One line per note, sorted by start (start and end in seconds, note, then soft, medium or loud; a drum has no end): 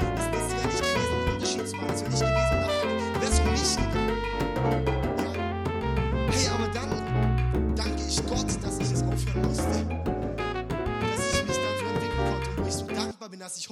0.00 0.74 A1 medium
0.00 0.23 G#3 medium
0.00 0.23 C#4 medium
0.00 0.23 D4 medium
0.00 0.17 F4 medium
0.00 0.23 F#4 medium
0.00 cowbell medium
0.00 high conga medium
0.00 low timbale medium
0.17 0.35 E4 medium
0.17 cowbell medium
0.17 low bongo medium
0.17 high conga soft
0.17 low agogo medium
0.32 0.60 B3 medium
0.32 0.60 C#4 medium
0.32 0.49 D#4 medium
0.32 0.60 E4 medium
0.32 0.61 F#4 medium
0.32 cowbell loud
0.32 high conga soft
0.32 low agogo loud
0.32 claves medium
0.48 0.67 F#4 medium
0.48 high conga soft
0.48 low agogo medium
0.63 0.81 A4 medium
0.63 cowbell medium
0.63 high conga loud
0.63 low agogo medium
0.72 1.00 B3 medium
0.72 1.00 C#4 medium
0.72 1.00 E4 medium
0.72 1.00 F#4 medium
0.79 1.24 E2 loud
0.79 0.98 C#5 loud
0.79 cowbell medium
0.95 1.43 B4 loud
0.95 cowbell loud
0.95 high conga soft
0.95 low conga medium
0.95 low agogo loud
0.95 claves medium
1.10 1.32 B3 medium
1.10 1.33 C#4 medium
1.10 1.33 E4 medium
1.10 1.33 F#4 medium
1.10 high conga soft
1.10 low conga medium
1.27 2.00 G2 medium
1.27 cowbell medium
1.27 high conga medium
1.27 low agogo loud
1.27 claves medium
1.42 1.58 B3 medium
1.42 1.58 C#4 medium
1.42 1.58 E4 medium
1.42 1.59 F#4 loud
1.42 cowbell medium
1.58 cowbell loud
1.58 high conga soft
1.58 low agogo medium
1.73 high conga soft
1.73 low agogo loud
1.73 claves medium
1.81 2.03 A#3 medium
1.81 2.04 D4 medium
1.81 2.04 F4 medium
1.81 2.04 A4 loud
1.89 cowbell medium
1.89 high conga loud
2.05 2.49 C2 loud
2.05 cowbell medium
2.05 high conga soft
2.12 2.20 A#3 medium
2.12 2.21 D4 medium
2.12 2.21 F4 medium
2.12 2.21 A4 loud
2.21 2.65 E5 loud
2.21 cowbell loud
2.21 low agogo medium
2.36 high conga soft
2.36 low agogo loud
2.36 claves medium
2.51 3.25 F2 medium
2.51 2.74 A#3 medium
2.51 2.74 D4 medium
2.51 2.74 E4 medium
2.51 2.74 G4 medium
2.51 cowbell medium
2.51 high conga medium
2.51 low timbale medium
2.67 2.86 D5 loud
2.67 cowbell medium
2.67 high conga soft
2.67 low agogo medium
2.82 3.10 A3 medium
2.82 3.11 C4 medium
2.82 3.11 E4 medium
2.82 3.11 G4 medium
2.82 3.01 C5 medium
2.82 cowbell loud
2.82 high conga soft
2.82 low agogo loud
2.82 claves medium
2.99 3.17 A#4 loud
2.99 high conga soft
2.99 low agogo medium
3.14 3.30 G4 medium
3.14 cowbell medium
3.14 high conga loud
3.14 low agogo medium
3.21 3.46 A3 medium
3.21 3.46 C4 medium
3.21 3.46 E4 medium
3.21 3.46 A4 medium
3.30 3.75 D2 loud
3.30 3.48 F4 loud
3.30 cowbell medium
3.45 3.58 F#4 loud
3.45 cowbell loud
3.45 high conga soft
3.45 low conga medium
3.45 low agogo loud
3.45 claves medium
3.57 3.69 G4 loud
3.61 3.83 A3 medium
3.61 3.84 C4 medium
3.61 3.84 E4 medium
3.61 3.84 F#4 medium
3.61 high conga soft
3.67 3.80 F#4 medium
3.77 4.51 G1 medium
3.77 3.93 E4 medium
3.77 cowbell medium
3.77 high conga medium
3.77 low agogo loud
3.77 claves medium
3.92 4.09 A3 medium
3.92 4.09 C4 medium
3.92 4.10 E4 medium
3.92 4.10 F#4 medium
3.92 4.11 A4 loud
3.92 cowbell medium
3.92 high conga medium
4.08 4.72 A#4 loud
4.08 cowbell loud
4.08 high conga soft
4.08 low agogo medium
4.24 high conga soft
4.24 low agogo loud
4.24 claves medium
4.32 4.54 A#3 medium
4.32 4.55 D4 medium
4.32 4.55 F4 medium
4.32 4.55 A4 medium
4.40 cowbell medium
4.40 high conga loud
4.56 5.00 C2 loud
4.56 cowbell medium
4.56 high timbale medium
4.64 4.72 A#3 loud
4.64 4.72 D4 loud
4.64 4.72 F4 loud
4.64 4.72 A4 loud
4.71 cowbell loud
4.71 high bongo medium
4.71 low agogo medium
4.87 5.02 G5 medium
4.87 high bongo loud
4.87 high conga soft
4.87 high timbale medium
4.87 low agogo loud
4.87 claves medium
5.02 5.76 F2 loud
5.02 5.25 A#3 medium
5.02 5.25 D4 medium
5.02 5.25 E4 medium
5.02 5.26 G4 loud
5.02 5.18 E5 medium
5.02 cowbell medium
5.02 high conga medium
5.02 low timbale medium
5.18 5.34 D5 medium
5.18 cowbell medium
5.18 low bongo loud
5.18 high conga soft
5.18 low timbale medium
5.18 low agogo medium
5.34 5.62 A3 medium
5.34 5.62 C4 medium
5.34 5.62 E4 medium
5.34 5.54 F4 medium
5.34 5.62 G4 medium
5.34 high bongo medium
5.34 high conga soft
5.34 high timbale medium
5.34 claves medium
5.51 5.67 G4 medium
5.51 high conga soft
5.65 5.81 A4 medium
5.65 high bongo medium
5.65 high conga loud
5.65 high timbale medium
5.73 6.01 A3 medium
5.73 6.01 C4 medium
5.73 6.01 E4 medium
5.73 6.02 G4 medium
5.81 6.25 C2 medium
5.81 5.99 A#4 medium
5.81 high timbale medium
5.97 6.15 A4 loud
5.97 high bongo medium
5.97 high conga soft
5.97 low conga medium
5.97 high timbale medium
5.97 claves medium
6.12 6.34 A3 medium
6.12 6.35 C4 medium
6.12 6.35 E4 medium
6.12 6.35 G4 medium
6.12 6.30 C5 medium
6.12 high conga soft
6.12 low conga medium
6.28 7.02 F#1 medium
6.28 6.44 A4 loud
6.28 high bongo medium
6.28 low bongo medium
6.28 high conga medium
6.28 high timbale medium
6.28 low timbale medium
6.28 claves medium
6.43 6.59 A3 medium
6.43 6.60 C4 medium
6.43 6.60 E4 medium
6.43 6.60 G4 medium
6.43 6.74 G#4 loud
6.43 high conga medium
6.59 high bongo medium
6.59 high conga soft
6.59 high timbale medium
6.75 7.67 F#4 medium
6.75 high conga soft
6.75 high timbale medium
6.75 claves medium
6.81 7.05 A3 medium
6.81 7.05 C#4 medium
6.81 7.05 E4 medium
6.81 7.05 G#4 medium
6.92 high bongo medium
6.92 high conga loud
7.07 7.52 B1 loud
7.07 high bongo soft
7.07 high conga soft
7.07 high timbale medium
7.14 7.23 A3 loud
7.14 7.23 C#4 medium
7.14 7.23 E4 medium
7.14 7.23 G#4 loud
7.23 high bongo medium
7.23 high timbale medium
7.38 high bongo soft
7.38 high conga soft
7.38 high timbale medium
7.38 claves medium
7.53 8.28 C#2 medium
7.53 7.76 A3 medium
7.53 7.76 C#4 medium
7.53 7.76 D#4 medium
7.53 7.76 F#4 medium
7.53 high bongo medium
7.53 low bongo medium
7.53 high conga medium
7.69 high bongo soft
7.69 high conga medium
7.85 8.13 G#3 medium
7.85 8.13 C4 medium
7.85 8.13 D#4 medium
7.85 8.14 F4 medium
7.85 high bongo medium
7.85 high conga soft
7.85 high timbale medium
7.85 claves medium
8.02 high conga soft
8.17 high bongo medium
8.17 high conga loud
8.17 high timbale medium
8.24 8.52 G#3 medium
8.24 8.53 C4 medium
8.24 8.53 D#4 medium
8.24 8.53 F4 loud
8.32 8.77 G#1 medium
8.32 high conga soft
8.32 high timbale medium
8.48 high bongo medium
8.48 high conga soft
8.48 low conga medium
8.48 high timbale medium
8.48 claves medium
8.63 8.86 G#3 medium
8.63 8.86 C4 medium
8.63 8.86 D#4 medium
8.63 8.87 G4 medium
8.63 high conga soft
8.63 low conga medium
8.80 9.54 B1 medium
8.80 high bongo medium
8.80 low bongo medium
8.80 high conga medium
8.80 high timbale medium
8.80 low timbale medium
8.80 claves medium
8.94 9.11 G#3 medium
8.94 9.11 C4 medium
8.94 9.11 D#4 medium
8.94 9.11 F4 loud
8.94 high conga medium
9.11 high bongo medium
9.11 high conga soft
9.11 high timbale medium
9.27 high conga soft
9.27 high timbale medium
9.27 claves medium
9.34 9.57 A3 medium
9.34 9.57 C#4 medium
9.34 9.58 D4 medium
9.34 9.58 F#4 loud
9.43 high bongo medium
9.43 high conga loud
9.58 10.03 E2 medium
9.58 high bongo soft
9.58 high conga soft
9.58 high timbale loud
9.66 9.74 A3 loud
9.66 9.75 C#4 medium
9.66 9.75 D4 loud
9.66 9.75 G#4 loud
9.74 high bongo medium
9.74 high conga soft
9.90 10.06 G#5 medium
9.90 high bongo soft
9.90 high conga soft
9.90 low timbale medium
9.90 claves medium
10.06 10.80 A1 medium
10.06 10.28 G#3 medium
10.06 10.28 C#4 medium
10.06 10.29 D4 medium
10.06 10.29 F#4 medium
10.06 10.21 F#5 medium
10.06 high bongo medium
10.06 low bongo medium
10.06 high conga medium
10.06 low timbale medium
10.22 10.37 D5 medium
10.22 high bongo soft
10.22 high conga medium
10.22 low timbale medium
10.38 10.66 B3 medium
10.38 10.66 C#4 medium
10.38 10.66 E4 medium
10.38 10.66 F#4 medium
10.38 10.53 G#4 loud
10.38 high bongo medium
10.38 high conga soft
10.38 high timbale medium
10.38 claves medium
10.54 10.61 F#4 medium
10.54 high conga soft
10.70 10.87 E4 medium
10.70 high bongo medium
10.70 high conga loud
10.70 high timbale medium
10.77 11.05 B3 medium
10.77 11.05 C#4 medium
10.77 11.05 E4 medium
10.77 11.05 F#4 medium
10.86 11.29 A2 medium
10.86 11.01 G#4 medium
10.86 high conga soft
10.86 high timbale medium
11.01 11.19 A4 loud
11.01 high bongo medium
11.01 high conga soft
11.01 low conga medium
11.01 high timbale medium
11.01 claves medium
11.16 11.39 B3 medium
11.16 11.39 C#4 medium
11.16 11.39 E4 medium
11.16 11.39 F#4 medium
11.16 11.33 C#5 loud
11.16 high conga soft
11.16 low conga medium
11.32 12.06 G2 medium
11.32 11.40 C#5 loud
11.32 high bongo medium
11.32 low bongo medium
11.32 high conga medium
11.32 high timbale medium
11.32 low timbale medium
11.32 claves medium
11.47 11.64 B3 medium
11.47 11.64 C#4 medium
11.47 11.64 E4 medium
11.47 11.64 F#4 medium
11.47 11.83 C5 loud
11.47 high conga medium
11.63 high bongo medium
11.63 high conga soft
11.63 high timbale medium
11.79 12.75 A#4 loud
11.79 high conga soft
11.79 high timbale medium
11.79 claves medium
11.86 12.09 A#3 medium
11.86 12.09 D4 medium
11.86 12.09 F4 medium
11.86 12.10 A4 medium
11.95 high bongo medium
11.95 high conga loud
12.11 12.55 C2 medium
12.11 high bongo soft
12.11 high conga soft
12.11 high timbale medium
12.18 12.26 A#3 loud
12.18 12.26 D4 loud
12.18 12.27 F4 medium
12.18 12.27 G4 loud
12.26 high bongo medium
12.26 high conga soft
12.26 high timbale medium
12.42 high bongo soft
12.42 high conga soft
12.42 high timbale medium
12.42 claves medium
12.57 13.11 F2 medium
12.57 12.80 A#3 medium
12.57 12.81 D4 medium
12.57 12.81 E4 medium
12.57 12.81 G4 medium
12.57 high bongo medium
12.57 low bongo medium
12.57 high conga medium
12.57 low timbale medium
12.73 high bongo soft
12.73 high conga medium
12.88 13.11 A3 medium
12.88 13.11 C4 medium
12.88 13.11 E4 medium
12.88 13.11 G4 medium
12.88 high bongo medium
12.88 high conga soft
12.88 high timbale medium
12.88 claves medium
13.06 high conga soft